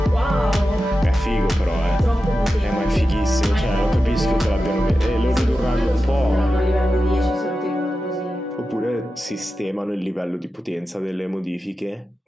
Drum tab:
CP |----x----x--x---|----x-------x---|----x----x--x---|----------------|
T2 |--o-------------|--o------o---o--|--o-------------|----------------|
CG |--o---o-------o-|--o---o-------o-|--o---o-------o-|----------------|
BD |o---o---o---o---|o---o---o---o---|o---o---o---o---|----------------|

CP |----------------|
T2 |----------------|
CG |----------------|
BD |----------------|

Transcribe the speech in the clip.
Wow! È figo però, È eh. troppo potente. Eh, ma è fighissimo, Ma è cioè lo troppo capisco potente. che l'abbiano messo. E lo Secondo ridurranno lo un po'. sposteranno a livello 10 se lo tengono così. Oppure sistemano il livello di potenza delle modifiche.